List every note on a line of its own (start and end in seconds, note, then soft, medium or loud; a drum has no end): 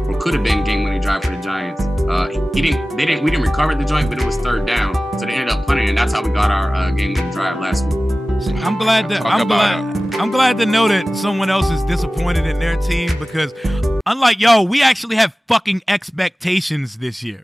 0.00 0.19 G1 medium
0.00 0.12 D4 medium
0.00 1.23 F#4 medium
0.00 0.12 G4 loud
0.00 0.31 B4 medium
0.00 8.61 B4 medium
0.04 shaker soft
0.13 0.67 D4 medium
0.13 0.49 A4 medium
0.13 shaker soft
0.23 shaker soft
0.31 1.12 G1 medium
0.31 0.49 B4 medium
0.31 open hi-hat soft
0.31 shaker medium
0.49 1.24 G4 medium
0.49 kick loud
0.49 open hi-hat medium
0.49 shaker medium
0.68 0.85 D4 medium
0.68 shaker soft
0.87 1.59 D4 medium
1.05 open hi-hat soft
1.05 shaker medium
1.24 2.71 G4 medium
1.24 1.78 B4 medium
1.24 kick medium
1.24 clap medium
1.24 open hi-hat medium
1.24 shaker medium
1.42 open hi-hat soft
1.42 shaker soft
1.60 2.15 D4 medium
1.79 2.24 G1 loud
1.79 2.72 B4 medium
1.79 low conga medium
1.79 shaker medium
1.98 2.33 G4 loud
1.98 kick medium
1.98 open hi-hat medium
1.98 shaker medium
2.16 2.33 D4 medium
2.16 shaker soft
2.34 2.46 G1 medium
2.34 3.08 D4 medium
2.34 2.71 F#4 medium
2.54 2.65 D1 medium
2.54 open hi-hat soft
2.54 low conga medium
2.54 shaker medium
2.72 2.90 G4 medium
2.72 3.27 B4 medium
2.72 kick loud
2.72 open hi-hat medium
2.72 shaker soft
2.90 4.20 F#4 medium
2.90 open hi-hat soft
2.90 shaker soft
3.09 3.63 D4 medium
3.27 4.09 G1 medium
3.27 3.46 B4 medium
3.27 open hi-hat soft
3.46 4.21 G4 medium
3.46 kick medium
3.46 open hi-hat medium
3.46 shaker medium
3.65 3.82 D4 medium
3.65 shaker soft
3.83 4.56 D4 medium
4.01 open hi-hat soft
4.01 low conga medium
4.01 shaker medium
4.06 open hi-hat soft
4.11 open hi-hat soft
4.15 open hi-hat soft
4.20 4.65 D1 medium
4.20 4.38 G4 medium
4.20 4.42 G4 loud
4.20 4.76 B4 medium
4.20 kick medium
4.20 clap medium
4.20 open hi-hat medium
4.20 shaker medium
4.39 5.69 F#4 medium
4.39 open hi-hat soft
4.39 shaker soft
4.57 5.12 D4 medium
4.76 4.87 G1 medium
4.76 5.69 B4 medium
4.76 open hi-hat soft
4.76 shaker medium
4.94 5.69 G4 medium
4.94 kick medium
4.94 open hi-hat medium
4.94 shaker medium
5.13 5.30 D4 medium
5.13 open hi-hat soft
5.13 low conga medium
5.13 shaker soft
5.31 5.76 D4 medium
5.50 5.62 G1 medium
5.50 open hi-hat soft
5.50 shaker medium
5.68 6.12 C2 medium
5.68 11.57 C3 medium
5.68 8.62 E4 medium
5.68 6.04 G4 loud
5.68 5.87 G4 medium
5.68 6.23 B4 medium
5.68 kick loud
5.68 open hi-hat medium
5.68 shaker soft
5.87 7.17 E4 medium
5.87 open hi-hat soft
5.87 shaker soft
6.06 6.62 C4 medium
6.06 6.41 A4 medium
6.24 7.05 C2 medium
6.24 7.17 B4 medium
6.24 open hi-hat soft
6.24 shaker medium
6.42 7.17 G4 medium
6.42 kick medium
6.42 open hi-hat medium
6.42 shaker medium
6.62 6.80 C4 medium
6.62 shaker soft
6.80 7.54 C4 medium
6.98 open hi-hat soft
6.98 shaker medium
7.16 7.35 G4 medium
7.16 7.72 B4 medium
7.16 kick loud
7.16 clap medium
7.16 open hi-hat medium
7.16 shaker soft
7.35 8.73 E4 medium
7.35 open hi-hat soft
7.35 shaker soft
7.54 8.09 C4 medium
7.72 8.16 C2 loud
7.72 8.65 B4 medium
7.72 low conga medium
7.72 shaker medium
7.91 8.27 G4 medium
7.91 kick medium
7.91 open hi-hat medium
7.91 shaker soft
8.09 8.28 C4 medium
8.09 open hi-hat soft
8.09 shaker soft
8.28 8.39 C2 medium
8.28 9.02 C4 medium
8.28 8.63 F#4 medium
8.46 8.58 G1 medium
8.46 open hi-hat soft
8.46 low conga medium
8.65 11.59 G3 medium
8.65 11.59 D4 medium
8.65 9.38 A4 medium
8.65 9.20 C5 medium
8.65 open hi-hat medium
8.65 shaker medium
8.83 10.31 G4 medium
8.83 open hi-hat soft
8.83 shaker soft
9.03 9.57 D4 medium
9.20 10.13 C5 medium
9.20 open hi-hat soft
9.20 shaker medium
9.39 10.12 A4 medium
9.39 open hi-hat medium
9.39 shaker medium
9.58 9.76 D4 medium
9.58 open hi-hat soft
9.58 shaker soft
9.77 10.50 D4 medium
9.95 open hi-hat soft
9.95 low conga medium
9.95 shaker medium
10.00 low conga medium
10.04 low conga medium
10.09 low conga soft
10.13 10.34 G4 loud
10.13 10.86 A4 medium
10.13 10.67 C5 medium
10.13 clap medium
10.13 open hi-hat medium
10.13 shaker soft
10.32 11.61 G4 medium
10.32 open hi-hat soft
10.32 shaker soft
10.50 11.06 D4 medium
10.69 11.61 C5 medium
10.69 open hi-hat soft
10.69 shaker medium
10.72 open hi-hat soft
10.74 open hi-hat soft
10.77 open hi-hat soft
10.79 open hi-hat soft
10.81 open hi-hat soft
10.83 open hi-hat soft
10.85 11.69 A4 medium
10.85 open hi-hat soft
10.88 open hi-hat medium
10.88 shaker medium
11.06 11.24 D4 medium
11.06 open hi-hat soft
11.06 low conga medium
11.06 shaker soft
11.24 12.35 D4 medium
11.43 open hi-hat soft
11.43 shaker medium
11.61 12.05 G1 loud
11.61 14.01 G4 medium
11.61 11.97 G4 loud
11.61 14.01 B4 medium
11.61 kick loud
11.61 open hi-hat medium
11.61 shaker medium
11.80 open hi-hat soft
11.80 shaker soft
11.98 13.46 F#4 medium
11.98 12.34 A4 medium
12.17 12.98 G1 medium
12.17 open hi-hat soft
12.17 shaker medium
12.35 13.82 D4 medium
12.35 kick medium
12.35 open hi-hat medium
12.35 shaker medium
12.55 shaker soft
12.72 14.01 B4 medium
12.91 open hi-hat soft
12.91 shaker medium
13.09 kick loud
13.09 clap medium
13.09 open hi-hat medium
13.09 shaker medium
13.28 open hi-hat soft
13.28 shaker soft
13.64 14.01 G1 loud
13.64 low conga medium
13.64 shaker medium
13.83 14.01 D4 medium
13.83 14.01 G4 medium
13.83 kick medium
13.83 open hi-hat medium
13.83 shaker soft